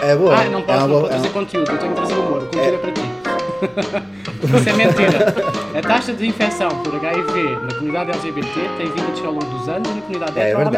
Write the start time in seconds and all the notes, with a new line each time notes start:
Already playing: A#1
0.00 D5
0.27 C5
0.37 D2 A#4, snare, hi-hat pedal, ride
0.68 G#4
0.80 C2, ride
1.10 snare
1.24 A#1, snare, hi-hat pedal, ride
1.55 D5
1.66 G#1 G#3 A#3 C4 D#4 F#4 D#5, ride
1.97 C#5
2.10 A#1 C5, snare, hi-hat pedal, ride
2.40 A#4
2.53 C2 C5, ride
2.84 D#4
2.96 C#2 F#4, snare, hi-hat pedal, ride
3.11 C2
3.25 G#1 G3 A#3 C#4 D#4 F4 C5, ride
3.39 D#2, ride
3.54 C#2
3.69 A#1
3.82 G2, snare, hi-hat pedal, ride
4.25 G#2, ride
4.40 snare
4.54 snare
4.69 C3 C5, snare, hi-hat pedal, ride
4.97 G#3 A#3 C4 D4 F4, ride
5.11 A#2, ride
5.25 G#2
5.40 F2 C#5
5.54 G#2 D5, snare, hi-hat pedal, ride
5.83 G#3 A#3 C4 D4 F4, kick, ride
5.97 G2, ride
6.28 snare
6.40 F2 F4, snare, hi-hat pedal, ride
6.70 ride
6.84 D#2 G4, ride
7.13 D#2 A4, ride
7.27 C#2, snare, hi-hat pedal, ride
7.57 A#4
7.70 C2 A#4, ride
7.89 F#4
8.00 C2 G4
8.13 C#2, snare, hi-hat pedal, ride
8.42 G#4, kick, crash
8.56 G#1 F#3 C4 D#4
8.85 snare
8.97 A#1 F#3 C4 D#4 F#4, snare, hi-hat pedal, ride
9.38 F4 F#4, ride
9.42 C2
9.70 kick
9.84 C#2 D#4, snare, hi-hat pedal, ride
9.99 C2
10.14 G#1 G4, ride
10.27 D#2, ride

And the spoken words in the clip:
É boa. Ah, não posso, É não boa- posso é trazer uma- conteúdo. Eu tenho que trazer humor. O conteúdo É- é, para ti. Isso é mentira. A taxa de infecção por HIV na comunidade LGBT tem vindo a descer ao longo dos anos e na comunidade É hetero verdade.